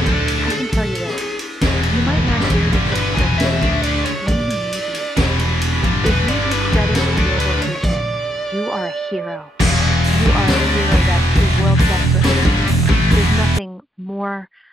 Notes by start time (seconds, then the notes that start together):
Already playing: A4
0.05 D2 D3 A3 D4, kick, ride
0.28 ride
0.50 A4, ride
0.73 kick, ride
0.95 ride
1.07 G#4, snare
1.18 ride
1.39 ride
1.61 E1 E2 B2 E3, kick, snare, ride
1.83 ride
2.06 high tom
2.17 kick
2.28 G1 G2 D3 G3, kick
2.40 snare
2.50 E1 E2 B2 E3, kick, ride
2.72 G1 G2 D3 G3, kick, ride
2.85 snare
2.92 B4, ride
3.15 E1 E2 B2 E3 G#5, kick, ride
3.38 E5, snare, ride
3.62 D2 D3 A3 D4, kick, ride
3.82 D5, ride
4.05 C#5, ride
4.27 D5, kick, ride
4.50 ride
4.73 ride
4.95 ride
5.17 E1 E2 B2 E3, kick, snare, ride
5.39 ride
5.62 ride
5.82 G1 G2 D3 G3, kick, ride
6.04 E1 E2 B2 E3 B4, kick, ride
6.28 G1 G2 D3 G3 D5, ride
6.51 B4, ride
6.72 E1 E2 B2 E3, kick, ride
6.95 A4, snare, ride
7.17 D2 D3 A3 D4, kick, ride
7.39 B4, ride
7.62 C#5, ride
7.76 C#5
7.84 D5, kick, crash
9.60 E1 E2 B2 E3, kick, crash
10.04 open hi-hat
10.26 G1 G2 D3 G3, kick
10.47 D2 D3 A3 D4, snare, open hi-hat
10.91 E1 E2 B2 E3, kick, open hi-hat
11.36 kick, open hi-hat
11.58 E1 E2 B2
11.79 D2 D3 A3 D4, kick, open hi-hat
12.01 E1 E2 B2
12.24 E1 E2 B2 E3, snare, open hi-hat
12.45 G1 G2 D3 G3, kick
12.67 E1 E2 B2, open hi-hat
12.89 A1 A2 E3 A3, kick
13.11 E1 E2 B2 E3, kick, open hi-hat
13.55 open hi-hat